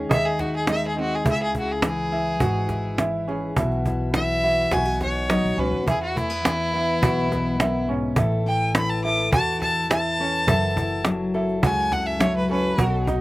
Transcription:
Already playing: D#3 G#3 D#4 G#4
0.09 D#2 D#3 D#4 E5, cajon bass
0.26 G#4
0.39 D#4 F#4, cajon bass, cajon slap
0.56 G#4
0.67 G#3 D#4 E5, cajon slap
0.87 G#4
0.97 C4 D#4, cajon slap
1.01 F#4
1.15 G#4
1.25 C#2 C#3 E4 G#4, cajon bass
1.30 E5
1.40 G#4, cajon slap
1.55 E4, cajon bass
1.59 F#4
1.69 G#4, cajon slap
1.82 E3, cajon slap
1.87 G#4
2.11 E4, cajon slap
2.26 cajon slap
2.40 G#1 G#2 F#4, cajon bass
2.69 E4, cajon bass, cajon slap
2.98 E3 E4, cajon slap
3.27 C#4 G#4, cajon slap
3.56 B1 B2 E4 F#4, cajon bass
3.71 cajon slap
3.86 E4, cajon bass
4.14 E3 E5, cajon slap
4.43 E4 F#4, cajon slap
4.58 cajon slap
4.71 B1 B2 E4 F#4 G#5, cajon bass, cajon slap
4.85 F#4
5.01 D#4 C#5, cajon bass, cajon slap
5.29 F#3 D#4, cajon slap
5.44 B1
5.57 C#2 C#4 F#4 B4, cajon slap
5.72 D#2
5.86 E2 E4 G#4, cajon bass
6.02 F#4, cajon slap
6.16 A3 E4, cajon bass
6.30 B3, cajon slap
6.45 E3, cajon slap
6.73 B3 E4, cajon slap
6.89 cajon slap
7.02 B1 B2 F#4, cajon bass
7.32 B3, cajon bass, cajon slap
7.59 F#2 E4, cajon slap
7.88 G#2 C#4, cajon slap
8.16 A1 A2 E4 A4, cajon bass
8.32 cajon slap
8.46 E4 G5
8.61 cajon slap
8.75 E3 B5, cajon slap
8.90 A5
9.04 E4 A4 D6, cajon slap
9.18 cajon slap
9.32 E2 E3 F#4 A5, cajon bass
9.62 E4 A5, cajon bass, cajon slap
9.90 E3 E4 A5, cajon slap
10.19 C#4 A4, cajon slap
10.47 F#1 F#2 E4 A4, cajon bass
10.63 cajon slap
10.76 E4, cajon bass
10.91 cajon slap
11.05 F#3, cajon slap
11.34 E4 A4, cajon slap
11.49 cajon slap
11.62 C#2 C#3 F#4 G#5, cajon bass
11.92 E4 F#5, cajon bass, cajon slap
12.06 E5
12.19 F#3 E4 C#5, cajon slap
12.36 B4
12.49 C#4 A4 B4, cajon slap
12.77 B1 B2 F#4, cajon bass
13.07 D#4, cajon bass

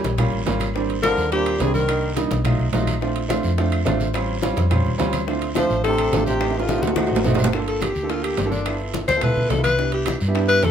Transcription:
Already playing: C#4 G4
0.04 A#1, high bongo, high conga, high timbale, short guiro
0.18 G3 A#3 C#4 F4, high bongo, high conga, low conga, high timbale, long guiro, claves
0.32 A1, high bongo, high conga
0.46 G#1 G3 A#3 C#4 F4, high bongo, low bongo, high conga, high timbale, low timbale, short guiro
0.60 high conga, high timbale, short guiro, claves
0.74 G3 A#3 C4 D4, high bongo, high conga, long guiro
0.89 high bongo, high conga, high timbale
1.02 D3 G3 A#3 C4 F4 A#4, high bongo, high conga, high timbale, low timbale, short guiro, claves
1.17 D#2, high bongo, high conga, short guiro
1.31 A#2 G3 A#3 C4 D4 G4, high bongo, high conga, high timbale, long guiro
1.46 high bongo, high conga, high timbale, claves
1.59 C2 G3 A#3 C4 D4 G#4, high bongo, low bongo, high conga, high timbale, low timbale, short guiro
1.63 C3
1.74 D#3 A#4, high conga, short guiro
1.88 G3 A#3 D4 D#4, high bongo, high timbale, long guiro, claves
2.03 high bongo, high conga
2.15 G3 A#3 D4 D#4, high bongo, high conga, high timbale, low timbale, short guiro
2.31 B1, high bongo, high conga, high timbale, short guiro
2.44 F#3 A3 D#4 F4, high bongo, high conga, low conga, high timbale, long guiro, claves
2.59 B1, high bongo, high conga
2.73 A#1 F#3 A3 D#4 F4, high bongo, low bongo, high conga, high timbale, low timbale, short guiro
2.87 high conga, high timbale, short guiro, claves
3.01 A3 C4 D4 F4, high bongo, high conga, long guiro
3.16 high bongo, high conga, high timbale
3.29 A3 C4 D4 F4, high bongo, high conga, high timbale, low timbale, short guiro, claves
3.43 F2, high bongo, high conga, short guiro
3.58 A3 C4 D4 F4, high bongo, high conga, high timbale, long guiro
3.72 high bongo, high conga, high timbale, claves
3.85 A1 A3 C4 D4 F4, high bongo, low bongo, high conga, high timbale, low timbale, short guiro
4.00 high conga, short guiro
4.14 G3 C4 C#4 F4, high bongo, high conga, high timbale, long guiro, claves
4.29 high bongo, high conga
4.41 G3 C4 C#4 F4, high bongo, high conga, high timbale, low timbale, short guiro
4.56 F2, high bongo, high conga, high timbale, short guiro
4.70 G3 C4 C#4 F4, high bongo, high conga, low conga, high timbale, long guiro, claves
4.86 D#2, high bongo, high conga, low conga
4.98 D2 G3 C4 C#4 F4, high bongo, low bongo, high conga, high timbale, low timbale, short guiro
5.13 high conga, high timbale, short guiro, claves
5.27 A3 C4 D4 F4, high bongo, high conga, long guiro
5.42 high bongo, high conga, high timbale
5.55 F3 A3 C4 D4 F4 C5, high bongo, high conga, high timbale, low timbale, short guiro, claves
5.70 A1, high bongo, high conga, short guiro
5.84 C3 A3 C4 D4 G4 A4, high bongo, high conga, high timbale, long guiro
5.98 high bongo, high conga, high timbale, claves
6.12 A1 A3 C4 D4 F4, high bongo, low bongo, high conga, high timbale, low timbale, short guiro
6.26 C3 G4, high conga, short guiro
6.41 A3 C4 D#4 G4, high bongo, high conga, high timbale, long guiro, claves
6.50 high timbale
6.55 high bongo, high conga
6.59 A2 F4, high timbale
6.68 A3 C4 D#4 G4, high bongo, high conga, short guiro
6.78 high timbale
6.82 D2 A2 F#4, high bongo, high conga, short guiro
6.87 low timbale
6.96 A3 C4 D#4 F#4, high bongo, high conga, low timbale, long guiro, claves
7.07 low timbale
7.11 A1
7.16 low bongo, low timbale
7.24 G1 A3 C4 D#4 F#4, low bongo, low conga, short guiro
7.35 low bongo, low timbale, short guiro
7.40 low conga, claves
7.44 low bongo, low timbale
7.53 A#3 D4 F4 A4, high bongo, long guiro
7.67 A4, high bongo, high conga, high timbale
7.81 G4, high bongo, high conga, high timbale, low timbale, short guiro, claves
7.95 D2, high bongo, high conga, short guiro
8.02 A#3 D4 F4 A4
8.09 A#3 D4 F4 A4, high bongo, high conga, high timbale, long guiro
8.23 G4, high bongo, high conga, high timbale, claves
8.37 G1, high bongo, low bongo, high conga, high timbale, low timbale, short guiro
8.45 A#3 D4 F4 A4
8.51 D4, high conga, short guiro
8.66 B3 E4 F4 A4, high bongo, high conga, high timbale, long guiro, claves
8.80 high bongo, high conga
8.94 high bongo, high conga, high timbale, low timbale, short guiro
9.08 D2 C5, high bongo, high conga, high timbale, short guiro
9.15 B3 E4 F4 A4
9.21 B3 E4 F4 A4 B4, high bongo, high conga, low conga, high timbale, long guiro, claves
9.36 D2, high bongo, high conga, low conga
9.49 C2 A4, high bongo, low bongo, high conga, high timbale, low timbale, short guiro
9.57 B3 E4 F4 B4
9.63 B4, high conga, high timbale, short guiro, claves
9.78 B3 D4 E4 G4, high bongo, high conga, long guiro
9.92 G4, high bongo, high conga, high timbale
10.06 high bongo, high conga, high timbale, low timbale, short guiro, claves
10.21 G2, high bongo, high conga, short guiro
10.27 B3 D4 E4 G4
10.34 B3 D4 E4 G4, high bongo, high conga, high timbale, long guiro
10.48 B4, high bongo, high conga, high timbale, claves
10.63 F2 A4, high bongo, low bongo, high conga, high timbale, low timbale, short guiro

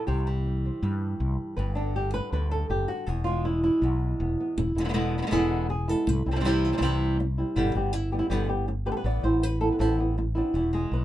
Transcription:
0.07 C2 C3 G4
0.27 E3
0.46 G3
0.65 C4
0.83 G2
1.20 C2
1.57 G1 G2 B4
1.75 D3 D4
1.96 G4
2.14 B4
2.32 D2 D3 B4
2.51 A4
2.70 F#1 G4
2.88 F#4
3.06 E1 E2 G#4
3.24 G#3 F4
3.45 E4
3.64 E4
3.82 B1 E2
4.20 E1 B3
4.40 B3
4.58 E1 E4, muted nylon-string guitar stroke
4.75 E1 G#3 B3 E4 F4
4.80 D3 B3 E4
4.84 D3 G#3 B3 E4
4.89 D3 G#3 B3 E4
4.94 B2 D3 G#3 B3 E4
5.18 D3 G#3 B3 E4
5.22 D3 G#3 B3 E4
5.27 D3 G#3 B3 E4
5.31 E1 B2 D3 G#3 B3 E4 G#4
5.69 G#4, muted nylon-string guitar stroke
5.88 G#3 B3 E4 A4
6.07 C2 B4, muted nylon-string guitar stroke
6.26 C2 G3 C4 E4
6.31 E3 G3 C4 E4 A4
6.36 E3 G3 C4 E4
6.40 E3 G3 C4 E4
6.44 C3 E3 G3 C4 E4 G4
6.65 F4
6.72 E3 G3 C4 E4
6.78 C2 E3 G3 C4 E4
6.82 C3 E3 G3 C4 E4
7.20 muted nylon-string guitar stroke
7.38 G3 C4 E4
7.56 G1 B2 D3 G3 B3 E4 G4
7.75 G1 G3 B3 F#4 G4
7.93 E4, muted nylon-string guitar stroke
8.12 G3 B3 G4
8.19 E4
8.30 G1 B2 D3 G3 B3 G4
8.49 G3 B3 G4
8.68 muted nylon-string guitar stroke
8.86 G3 B3 G4 B4
8.92 A4
8.97 B4
9.04 A1 E3 B3 D5
9.23 A1 B3 C4 E4 C5
9.43 B4, muted nylon-string guitar stroke
9.61 B3 C4 E4 A4
9.72 B4
9.79 A1 E3 B3 C4 E4 A4
9.99 B3 C4 E4
10.18 muted nylon-string guitar stroke
10.35 B3 C4 D4 E4
10.54 E1 E2 E4
10.73 G#3 G#4
10.92 B1 B4

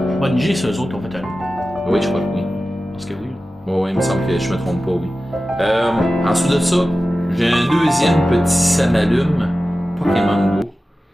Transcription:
Already playing: F#1 F#2 C4 F#4 A4 D5
1.23 A5 C6
1.40 F#5 A5
1.58 D5 F#5
1.75 D5
1.89 G1 G2 A#3 F4 G4
1.94 D5
3.94 C2 C3 A#3 E4 G4
3.99 C5
5.33 C5 E5
5.49 E5 G5
5.66 A5
5.83 G5 A#5
5.97 F1 F2 C4 E4 F4 A4
6.02 E5
7.53 D6
7.70 A5 C6
7.87 F5 A5
8.02 F1 F2 C#4 F4 G4 A#4
8.07 F5
10.05 G1 G2 D4 F4 G4 B4
10.10 E5
10.16 F5

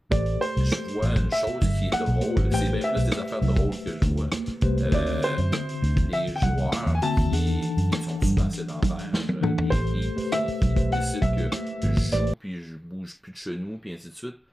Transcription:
0.10 A1 A3 G4 A4 C5 D5, kick, closed hi-hat, muted conga
0.26 closed hi-hat
0.41 C5, closed hi-hat
0.57 C2, closed hi-hat
0.71 cross-stick, closed hi-hat, high conga
0.88 closed hi-hat
1.02 A1, closed hi-hat
1.16 kick, closed hi-hat
1.31 E5, closed hi-hat
1.47 muted fingered electric bass stroke, closed hi-hat
1.62 G1, kick, closed hi-hat, muted conga, low conga
1.77 closed hi-hat
1.92 F#5, muted fingered electric bass stroke, cross-stick, closed hi-hat, high conga
2.06 B1, closed hi-hat
2.21 A3 G4 B4 C5, closed hi-hat, high conga
2.37 G#1, kick, closed hi-hat
2.51 A1 A3 G4 B4 C5 G5, closed hi-hat, muted conga
2.65 closed hi-hat
2.81 E5, closed hi-hat, muted conga
2.97 B1, closed hi-hat
3.11 cross-stick, closed hi-hat, high conga
3.27 closed hi-hat
3.42 C2, open hi-hat, low conga
3.56 kick, closed hi-hat
3.72 closed hi-hat
3.87 muted fingered electric bass stroke, closed hi-hat
4.02 D2, kick, closed hi-hat, muted conga
4.17 closed hi-hat
4.32 cross-stick, closed hi-hat, high conga
4.46 muted fingered electric bass stroke, cross-stick, closed hi-hat
4.61 C2 A3 G4 B4 C5, kick, closed hi-hat, high conga
4.77 closed hi-hat
4.92 D2 D3 C4 F#4 D5 E5, kick, closed hi-hat, muted conga
5.06 closed hi-hat
5.22 C5, closed hi-hat, muted conga
5.38 F#2, closed hi-hat
5.52 cross-stick, closed hi-hat, high conga
5.69 closed hi-hat
5.82 D2, closed hi-hat
5.97 kick, closed hi-hat
6.13 E5, closed hi-hat
6.27 muted fingered electric bass stroke, closed hi-hat
6.36 G5
6.42 C2 F#5, kick, closed hi-hat, muted conga, low conga
6.57 closed hi-hat
6.72 cross-stick, closed hi-hat, high conga
6.87 E2, closed hi-hat
6.95 G#5
7.02 D3 C4 F#4 E5 A5, closed hi-hat, high conga
7.17 D#2, kick, closed hi-hat
7.32 E2 E3 D4 G#4 F#5, closed hi-hat, muted conga
7.39 A4
7.47 closed hi-hat
7.62 closed hi-hat, muted conga
7.77 F#2, closed hi-hat
7.92 cross-stick, closed hi-hat, high conga
8.08 cross-stick, closed hi-hat
8.22 G2, kick, closed hi-hat, low conga
8.37 kick, closed hi-hat
8.53 closed hi-hat
8.68 closed hi-hat
8.83 kick, closed hi-hat, muted conga, low conga
8.99 closed hi-hat
9.13 snare, high conga
9.29 high tom
9.41 E3 D4 A4 F#5, mid tom, high conga
9.58 floor tom
9.70 A1 A3 G4 A4 C5, kick, closed hi-hat, muted conga
9.87 closed hi-hat
10.02 closed hi-hat
10.16 A3 G4 B4 C5, muted fingered electric bass stroke, closed hi-hat
10.32 E5, cross-stick, closed hi-hat, high conga
10.48 muted fingered electric bass stroke, closed hi-hat
10.62 B1, kick, closed hi-hat, low conga
10.75 A3 G4 B4 C5, kick, closed hi-hat
10.92 F#5, closed hi-hat
11.07 closed hi-hat
11.22 B1 E5, kick, closed hi-hat, muted conga, low conga
11.38 closed hi-hat
11.52 cross-stick, closed hi-hat, high conga
11.66 closed hi-hat
11.81 G#1, closed hi-hat, high conga
11.97 kick, closed hi-hat
12.12 A1 A3 G4 B4 C5 D5, closed hi-hat, muted conga
12.27 closed hi-hat

